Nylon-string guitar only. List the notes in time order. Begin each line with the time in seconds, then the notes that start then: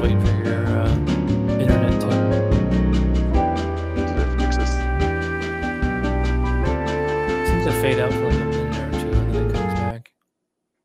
Already playing: F3 A#3 D4
0.04 G2
0.45 F3 A#3 D4
0.86 D3
1.07 F#3 B3 C#4
1.68 G#2 F3 A#3 C4
2.10 F3 A#3 C4
2.51 B2 F#3 A3 D#4
2.71 F#3 A3 D#4
3.33 E3 B3 D4 G4
3.96 B3 D4 G4
4.16 B2
4.38 B3 D4 G4
5.00 E3 B3 D4 G4
5.62 B3 D4 G4
5.82 B2
6.03 B3 D4 G4
6.65 D3 C4 F4 A4
7.27 C4 F4 A4
7.47 A2
7.69 C4 F4 A4
8.10 C4 F4 A4
8.30 D3 C4 F4 A4
8.92 C4 F4 A4
9.13 A2
9.32 A#3 F4 G#4